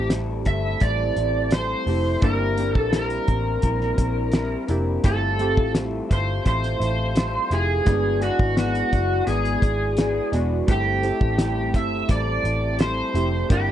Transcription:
Already playing: A1 A3 C4 E4 G4 A4
0.10 G3 C4 E4 A4, snare, closed hi-hat
0.45 G1 C4 E4 A4 E5, kick, closed hi-hat
0.80 A1 G3 C4 E4 A4 D5, kick, closed hi-hat
1.16 A1 C4 E4 A4, closed hi-hat
1.51 G3 C4 E4 A4 C5, snare, closed hi-hat
1.86 F1 A3 C4 E4 G4 A4, open hi-hat
2.22 G1 G3 A#3 C4 D4 E4 G4 A#4, kick, closed hi-hat
2.57 A#3 C4 D4 E4 G4 A#4, closed hi-hat
2.74 A#1 A4, kick
2.92 G3 C4 E4 A#4, snare, closed hi-hat
2.96 A#4
3.10 closed hi-hat
3.27 A1 C4 E4 A#4, kick, closed hi-hat
3.62 A#1 G3 C4 E4 A#4, kick, closed hi-hat
3.81 snare
3.97 A#1 C4 E4 A#4, kick, closed hi-hat
4.32 G3 C4 E4 A#4, snare, closed hi-hat
4.68 F1 A#3 C4 D4 E4 G4 A#4, closed hi-hat
5.03 G1 G3 A3 C4 E4 F4 G4 A4 E5, kick, closed hi-hat
5.39 A3 C4 E4 F4 G4 A4 E5, closed hi-hat
5.57 A1, kick
5.74 G3 C4 F4 A4 E5, snare, closed hi-hat
6.09 G1 F4 A4 C5 E5, kick, closed hi-hat
6.45 A1 C4 F4 A4 C5 E5, kick, closed hi-hat
6.64 snare, closed hi-hat
6.80 A1 F4 A4 E5, closed hi-hat
7.15 G3 C4 F4 A4 E5, snare, closed hi-hat
7.50 F1 A3 C4 E4 F4 G4 G#4 E5, closed hi-hat
7.85 G1 G#3 B3 D4 E4 F#4 G#4 D5, kick, closed hi-hat
8.20 G#3 B3 D4 E4 F#4 G#4 D5, closed hi-hat
8.39 G#1, kick
8.57 B3 E4 F#4 G#4 D5, snare, closed hi-hat
8.75 closed hi-hat
8.91 F#1 E4 G#4 D5, kick, closed hi-hat
9.26 G#1 B3 E4 G#4 D5, closed hi-hat
9.45 closed hi-hat
9.61 G#1 E4 G#4 D5, kick, closed hi-hat
9.97 B3 E4 G#4 D5, snare, closed hi-hat
10.32 E1 G#3 B3 D4 E4 F#4 G#4 D5, closed hi-hat
10.67 G1 G3 A3 C4 E4 G4 A4, kick, closed hi-hat
10.71 G4
11.02 A3 C4 E4 G4 A4, closed hi-hat
11.21 A1, kick
11.37 G3 C4 E4 A4, snare, closed hi-hat
11.73 G1 C4 E4 A4 E5, kick, closed hi-hat
12.08 A1 G3 C4 E4 A4 D5, kick, closed hi-hat
12.44 A1 C4 E4 A4, closed hi-hat
12.79 G3 C4 E4 A4 C5, snare, closed hi-hat
13.13 F1 A3 C4 E4 G4 A4, closed hi-hat
13.49 G1 G3 A#3 C4 D4 E4 G4 A#4, kick, closed hi-hat

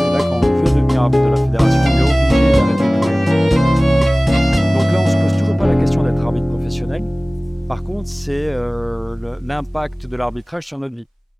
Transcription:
Already playing: F2 F3 C4 D4 G#4 D5
0.19 cross-stick, closed hi-hat
0.42 C4 D4 G#4, kick, closed hi-hat
0.65 C2 C3, kick, closed hi-hat
0.89 cross-stick, closed hi-hat
1.12 C4 D4 G#4, closed hi-hat
1.36 closed hi-hat
1.59 C2 C3 E3 A#3 C#4, kick, cross-stick, closed hi-hat
1.64 G5
1.83 F5, closed hi-hat
2.06 E5, closed hi-hat
2.30 E3 A#3 C#4 C#5, kick, closed hi-hat
2.53 G2, kick, cross-stick, closed hi-hat
2.58 C5
2.78 E3 A#3 C#4 E4, closed hi-hat
3.02 cross-stick, closed hi-hat
3.06 G4
3.26 E3 A#3 C#4, closed hi-hat
3.31 A#4
3.50 C2 C3 E3 A#3 C#4, kick, closed hi-hat
3.56 C5
3.76 C#5, closed hi-hat
4.01 cross-stick, closed hi-hat
4.06 E5
4.27 E3 A#3 C#4, kick, closed hi-hat
4.31 F5
4.53 G2, kick, closed hi-hat
4.57 E5
4.79 cross-stick, closed hi-hat
5.05 E3 A#3 C#4, closed hi-hat
5.33 closed hi-hat
5.59 F1 F3 C4
5.63 D4 G#4

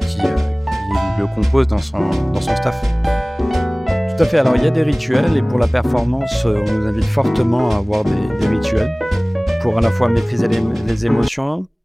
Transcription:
Already playing: A4 C#5 F#5
0.01 E2, snare, hi-hat pedal
0.19 D3 F#5
0.24 A3 C#4 F#4 A4 C#5, snare
0.36 D2, brush sweep, snare
0.67 A5
0.71 C#2, snare, hi-hat pedal
0.91 B5, kick, crash
0.95 E5 G5
1.07 A1, brush sweep
1.42 C#2, snare, hi-hat pedal
1.77 D2, brush sweep, snare
1.98 E3 C4 D4 F#4
2.12 C2, snare, hi-hat pedal
2.35 snare
2.47 B1 B4 D5 G5, brush sweep, snare
2.82 A1, snare, hi-hat pedal
3.04 B4 D5 G5, kick, crash
3.17 D2, brush sweep
3.39 A3 B3 F#4 G4, kick
3.51 E2 A4 B4 F#5, snare, hi-hat pedal
3.86 F#2 E5, brush sweep, snare
3.90 A4 C5
4.22 A2 C#5 D5, snare, hi-hat pedal
4.35 snare
4.44 C3 A3 B3 D#4 E5, snare
4.57 B2 F#4 D#5, brush sweep, snare
4.61 A4
4.92 A2, snare, hi-hat pedal
5.13 G#2 C#3 A#3 B3 G#4, snare
5.26 G#2, brush sweep, snare
5.62 D#2, snare, hi-hat pedal
5.84 C#3 A#3 B3 F#4
5.96 B1, brush sweep, snare
6.21 E5
6.31 A#1 C#5, snare, hi-hat pedal
6.56 C5
6.66 C#2 B4, brush sweep, snare
7.01 G#2, snare, hi-hat pedal
7.23 D#3 G#3 A#3 E4 F#4, snare
7.35 F#2 E4, brush sweep, snare
7.58 G#4, muted upright bass stroke
7.70 D#2, snare, hi-hat pedal
7.92 snare
8.04 B1 D#3 G#3 B3 F#4, brush sweep, snare
8.30 A#4
8.40 C#2 D#3 G#3 B3 G#4, snare, hi-hat pedal
8.46 B4
8.64 C#5
8.76 D#2, brush sweep, snare
8.80 D#5
9.01 B4
9.11 F#2 A#4, snare, hi-hat pedal
9.35 C#5
9.46 E2 D5, brush sweep, snare
9.71 C#5
9.81 F#2, snare, hi-hat pedal
9.85 B4
10.08 A#4
10.16 G#2, brush sweep, snare
10.21 G#4
10.38 E3 G#3 D4 F#4
10.51 E2, snare, hi-hat pedal
10.74 snare
10.86 A1, brush sweep, snare
10.99 G#1
11.08 E1 C#3 A3 B3 G#4
11.21 B1, snare, hi-hat pedal

